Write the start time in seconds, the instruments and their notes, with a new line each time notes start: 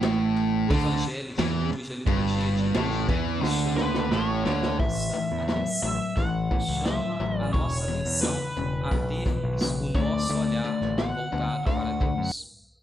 Already playing: picked electric bass A1, overdriven electric guitar A2
0.02 snare, ride
0.36 ride
0.70 picked electric bass D2, overdriven electric guitar D3, kick, ride
1.05 ride
1.38 picked electric bass E2, overdriven electric guitar E3, snare, ride
1.72 muted distorted electric guitar stroke, muted overdriven electric guitar stroke, muted picked electric bass stroke, ride
2.06 picked electric bass G1, overdriven electric guitar G2, kick, ride
2.40 ride
2.74 picked electric bass A1, overdriven electric guitar A2, snare, ride
3.09 picked electric bass E2, overdriven electric guitar E3, kick, ride
3.43 picked electric bass D2, overdriven electric guitar D3, snare
3.76 lead electric guitar B4, snare
3.94 snare
4.11 picked electric bass A1, overdriven electric guitar A2, lead electric guitar C#5, snare
4.45 picked electric bass D2, overdriven electric guitar D3, snare
4.63 snare
4.79 picked electric bass A1, overdriven electric guitar A2 E3, lead electric guitar E5, kick, open hi-hat
5.13 overdriven electric guitar A2 E3
5.32 picked electric bass E2
5.48 overdriven electric guitar A2 F#3, snare, open hi-hat
5.82 picked electric bass A1, overdriven electric guitar A2 F#3, lead electric guitar E5
6.16 picked electric bass A1, overdriven electric guitar A2 E3, lead electric guitar F#5, kick, open hi-hat
6.51 overdriven electric guitar A2 E3, kick
6.69 picked electric bass C#2
6.85 overdriven electric guitar A2 F#3, lead electric guitar E5, snare, open hi-hat
7.20 picked electric bass A1, overdriven electric guitar A2 F#3
7.38 lead electric guitar D5
7.53 picked electric bass E1, overdriven electric guitar E2 B2, lead electric guitar C#5, kick, open hi-hat
7.88 overdriven electric guitar E2 B2
8.05 picked electric bass E2
8.21 overdriven electric guitar E2 C#3, lead electric guitar B4, snare, open hi-hat
8.57 picked electric bass E1, overdriven electric guitar E2 C#3
8.91 picked electric bass B1, overdriven electric guitar E2 B2, kick, open hi-hat
9.26 overdriven electric guitar E2 B2, kick, snare
9.44 picked electric bass B1
9.61 overdriven electric guitar E2 C#3, snare, open hi-hat
9.95 picked electric bass D2, overdriven electric guitar D3 A3, lead electric guitar D5, kick
10.29 picked electric bass D2, overdriven electric guitar D3 A3, open hi-hat
10.64 overdriven electric guitar D3 A3
10.81 picked electric bass A1, snare
10.98 overdriven electric guitar D3 B3, lead electric guitar F#5, snare, open hi-hat
11.32 picked electric bass D2, overdriven electric guitar D3 B3
11.66 picked electric bass D2, overdriven electric guitar D3 A3, lead electric guitar F#5, kick, open hi-hat
12.01 overdriven electric guitar D3 A3, kick
12.18 picked electric bass F#2